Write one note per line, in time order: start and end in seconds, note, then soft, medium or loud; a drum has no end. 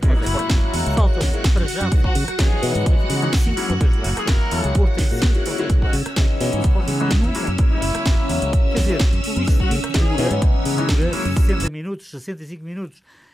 0.00 0.47 F#3 medium
0.00 0.47 G#3 medium
0.00 0.48 A#3 medium
0.00 0.48 C#4 medium
0.00 0.48 E4 medium
0.00 5.71 F#4 medium
0.00 5.70 F#5 medium
0.00 kick loud
0.00 closed hi-hat medium
0.15 0.81 E4 loud
0.15 muted fingered electric bass stroke soft
0.26 0.35 F#1 loud
0.26 open hi-hat loud
0.39 cross-stick medium
0.39 closed hi-hat medium
0.50 0.58 F#1 loud
0.50 0.71 F#3 medium
0.50 0.71 G#3 medium
0.50 0.71 A#3 medium
0.50 0.71 C#4 medium
0.50 0.71 E4 loud
0.50 kick loud
0.50 snare loud
0.50 closed hi-hat medium
0.73 0.82 E2 loud
0.73 1.30 F#3 medium
0.73 1.31 G#3 medium
0.73 1.31 A#3 medium
0.73 1.31 C#4 medium
0.73 1.31 E4 loud
0.73 open hi-hat loud
0.86 0.94 C#2 medium
0.86 closed hi-hat medium
0.97 kick loud
0.97 closed hi-hat medium
1.10 muted fingered electric bass stroke soft
1.21 1.29 E2 medium
1.21 kick medium
1.21 snare medium
1.21 open hi-hat loud
1.33 1.41 F#3 medium
1.33 1.41 G#3 medium
1.33 1.41 A#3 medium
1.33 1.41 C#4 medium
1.33 1.41 E4 medium
1.33 closed hi-hat soft
1.44 kick loud
1.44 snare loud
1.44 closed hi-hat medium
1.57 1.64 F#2 loud
1.57 closed hi-hat soft
1.68 muted fingered electric bass stroke soft
1.68 open hi-hat loud
1.81 1.88 F#2 medium
1.81 closed hi-hat soft
1.91 2.00 C#2 loud
1.91 2.00 E3 medium
1.91 2.00 G#3 medium
1.91 2.01 B3 medium
1.91 2.01 C#4 medium
1.91 2.01 D#4 medium
1.91 kick loud
1.91 closed hi-hat medium
2.04 2.15 F#4 medium
2.04 kick medium
2.15 2.24 C#3 loud
2.15 open hi-hat loud
2.28 muted fingered electric bass stroke soft
2.28 cross-stick medium
2.28 closed hi-hat medium
2.38 2.47 C#3 loud
2.38 2.60 E3 medium
2.38 2.60 G#3 medium
2.38 2.60 B3 medium
2.38 2.60 C#4 medium
2.38 2.60 D#4 medium
2.38 2.75 G#4 medium
2.38 kick loud
2.38 snare loud
2.38 closed hi-hat medium
2.62 2.71 B2 loud
2.62 2.83 E3 loud
2.62 2.83 G#3 medium
2.62 2.84 B3 medium
2.62 2.84 C#4 medium
2.62 2.84 D#4 loud
2.62 open hi-hat loud
2.75 2.82 G#2 medium
2.75 closed hi-hat medium
2.86 3.19 E3 medium
2.86 kick loud
2.86 closed hi-hat medium
2.99 muted fingered electric bass stroke soft
3.10 3.39 C#3 medium
3.10 open hi-hat loud
3.22 3.30 E3 medium
3.22 3.30 G#3 medium
3.22 3.30 B3 medium
3.22 3.30 C#4 medium
3.22 3.30 D#4 loud
3.22 closed hi-hat soft
3.33 kick loud
3.33 snare loud
3.33 closed hi-hat medium
3.46 3.53 E2 loud
3.46 closed hi-hat soft
3.56 3.65 F#3 loud
3.56 3.66 G#3 medium
3.56 3.66 A#3 medium
3.56 3.66 C#4 medium
3.56 3.66 E4 loud
3.56 muted fingered electric bass stroke soft
3.56 open hi-hat loud
3.69 3.77 F#2 medium
3.69 closed hi-hat soft
3.80 4.25 F#3 medium
3.80 4.25 G#3 medium
3.80 4.25 A#3 medium
3.80 4.25 C#4 medium
3.80 4.25 E4 medium
3.80 kick loud
3.80 closed hi-hat medium
3.93 muted fingered electric bass stroke soft
3.93 closed hi-hat soft
4.04 4.13 F#1 loud
4.04 open hi-hat loud
4.17 4.26 G#4 medium
4.17 cross-stick medium
4.17 closed hi-hat soft
4.27 4.36 F#1 loud
4.27 4.49 F#3 medium
4.27 4.49 G#3 medium
4.27 4.49 A#3 medium
4.27 4.49 C#4 medium
4.27 4.49 E4 loud
4.27 4.75 A#4 loud
4.27 kick loud
4.27 snare loud
4.27 closed hi-hat medium
4.51 4.60 E2 loud
4.51 5.08 F#3 medium
4.51 5.09 G#3 medium
4.51 5.09 A#3 medium
4.51 5.09 C#4 medium
4.51 5.09 E4 loud
4.51 open hi-hat loud
4.64 4.71 C#2 medium
4.64 closed hi-hat soft
4.75 kick loud
4.75 closed hi-hat medium
4.98 kick medium
4.98 snare medium
4.98 open hi-hat loud
5.11 5.19 A#2 medium
5.11 5.32 F#3 medium
5.11 5.32 G#3 medium
5.11 5.32 A#3 medium
5.11 5.32 C#4 medium
5.11 5.32 F#4 medium
5.22 kick loud
5.22 snare loud
5.22 closed hi-hat medium
5.35 5.43 F#3 medium
5.35 5.43 G#3 medium
5.35 5.43 A#3 medium
5.35 5.43 C#4 medium
5.35 5.43 E4 medium
5.35 closed hi-hat soft
5.46 5.55 F#3 medium
5.46 5.55 G#3 medium
5.46 5.56 A#3 medium
5.46 5.56 C#4 medium
5.46 5.56 E4 medium
5.46 open hi-hat loud
5.58 5.66 F#3 medium
5.58 5.66 G#3 medium
5.58 5.66 A#3 medium
5.58 5.67 C#4 medium
5.58 5.67 E4 loud
5.58 closed hi-hat soft
5.69 5.78 C#2 loud
5.69 5.78 E3 medium
5.69 5.78 C#4 medium
5.69 11.68 C#4 medium
5.69 11.68 E6 medium
5.69 kick loud
5.69 closed hi-hat medium
5.82 5.93 F#4 medium
5.82 kick medium
5.93 6.01 C#3 loud
5.93 open hi-hat loud
6.06 muted fingered electric bass stroke soft
6.06 cross-stick medium
6.06 closed hi-hat medium
6.16 6.25 C#3 loud
6.16 6.38 E3 medium
6.16 6.38 G#3 medium
6.16 6.38 B3 medium
6.16 6.38 C#4 medium
6.16 6.38 D#4 medium
6.16 kick loud
6.16 snare loud
6.16 closed hi-hat medium
6.40 6.49 B2 loud
6.40 6.61 E3 loud
6.40 6.62 G#3 medium
6.40 6.62 B3 medium
6.40 6.62 C#4 medium
6.40 6.62 D#4 loud
6.40 open hi-hat loud
6.53 6.60 G#2 medium
6.53 closed hi-hat medium
6.64 6.72 C#2 medium
6.64 6.97 G#3 medium
6.64 6.97 B3 medium
6.64 6.98 C#4 medium
6.64 kick loud
6.64 closed hi-hat medium
6.76 muted fingered electric bass stroke soft
6.87 7.17 C#3 medium
6.87 open hi-hat loud
7.00 7.08 E3 medium
7.00 7.08 G#3 medium
7.00 7.08 B3 medium
7.00 7.08 C#4 medium
7.00 7.08 D#4 loud
7.00 closed hi-hat soft
7.11 kick loud
7.11 snare loud
7.11 closed hi-hat medium
7.24 7.31 E2 loud
7.24 7.35 E4 medium
7.24 closed hi-hat soft
7.35 7.44 F#3 medium
7.35 7.44 G#3 medium
7.35 7.44 A#3 medium
7.35 7.44 C#4 medium
7.35 7.44 E4 loud
7.35 muted fingered electric bass stroke soft
7.35 open hi-hat loud
7.47 7.55 F#2 loud
7.47 closed hi-hat soft
7.58 8.03 F#3 medium
7.58 8.03 G#3 medium
7.58 8.03 A#3 medium
7.58 8.04 C#4 medium
7.58 8.04 E4 medium
7.58 kick loud
7.58 closed hi-hat medium
7.71 8.37 E4 loud
7.71 muted fingered electric bass stroke soft
7.82 7.90 F#1 loud
7.82 open hi-hat loud
7.95 muted fingered electric bass stroke soft
7.95 cross-stick medium
7.95 closed hi-hat medium
8.06 8.14 F#1 loud
8.06 8.27 F#3 medium
8.06 8.27 G#3 medium
8.06 8.27 A#3 medium
8.06 8.27 C#4 medium
8.06 8.27 E4 loud
8.06 kick loud
8.06 snare loud
8.06 closed hi-hat medium
8.29 8.38 E2 loud
8.29 8.87 F#3 medium
8.29 8.87 G#3 medium
8.29 8.87 A#3 medium
8.29 8.87 C#4 medium
8.29 8.87 E4 loud
8.29 open hi-hat loud
8.42 8.49 C#2 medium
8.42 closed hi-hat medium
8.53 kick loud
8.53 closed hi-hat medium
8.66 muted fingered electric bass stroke soft
8.76 8.85 E2 medium
8.76 kick medium
8.76 snare medium
8.76 open hi-hat loud
8.89 8.97 F#3 medium
8.89 8.97 G#3 medium
8.89 8.97 A#3 medium
8.89 8.97 C#4 medium
8.89 8.97 E4 medium
8.89 closed hi-hat soft
8.99 kick loud
8.99 snare loud
8.99 closed hi-hat medium
9.13 9.20 F#2 loud
9.13 closed hi-hat soft
9.24 open hi-hat loud
9.36 9.44 F#2 medium
9.36 closed hi-hat soft
9.47 9.56 C#2 loud
9.47 9.56 E3 medium
9.47 9.57 G#3 medium
9.47 9.57 B3 medium
9.47 9.57 C#4 medium
9.47 9.57 D#4 medium
9.47 kick loud
9.47 closed hi-hat medium
9.60 9.71 F#4 loud
9.60 kick medium
9.71 9.79 C#3 loud
9.71 open hi-hat loud
9.83 muted fingered electric bass stroke soft
9.83 cross-stick medium
9.83 closed hi-hat medium
9.94 10.03 C#3 loud
9.94 10.16 E3 medium
9.94 10.16 G#3 medium
9.94 10.16 B3 medium
9.94 10.16 C#4 medium
9.94 10.16 D#4 medium
9.94 10.31 G#4 loud
9.94 kick loud
9.94 snare loud
9.94 closed hi-hat medium
10.18 10.27 B2 loud
10.18 10.39 E3 loud
10.18 10.39 G#3 medium
10.18 10.39 B3 medium
10.18 10.40 C#4 medium
10.18 10.40 D#4 loud
10.18 open hi-hat loud
10.30 10.38 G#2 medium
10.30 closed hi-hat medium
10.42 10.75 E3 medium
10.42 10.75 G#3 medium
10.42 10.75 B3 medium
10.42 10.75 C#4 medium
10.42 10.76 D#4 loud
10.42 kick loud
10.42 closed hi-hat medium
10.65 10.95 C#3 medium
10.65 open hi-hat loud
10.78 10.86 E3 medium
10.78 10.86 G#3 medium
10.78 10.86 B3 medium
10.78 10.86 C#4 medium
10.78 10.86 D#4 loud
10.78 closed hi-hat soft
10.89 kick loud
10.89 snare loud
10.89 closed hi-hat medium
11.01 11.09 E2 loud
11.01 closed hi-hat soft
11.12 11.21 F#3 loud
11.12 11.22 G#3 medium
11.12 11.22 A#3 medium
11.12 11.22 C#4 medium
11.12 11.22 E4 loud
11.12 muted fingered electric bass stroke soft
11.12 open hi-hat loud
11.25 11.33 F#2 medium
11.25 closed hi-hat soft
11.36 11.68 F#3 medium
11.36 11.68 G#3 medium
11.36 11.68 A#3 medium
11.36 11.68 C#4 medium
11.36 11.68 E4 medium
11.36 kick loud
11.36 closed hi-hat medium
11.49 muted fingered electric bass stroke soft
11.49 closed hi-hat soft
11.60 11.68 F#1 loud
11.60 open hi-hat loud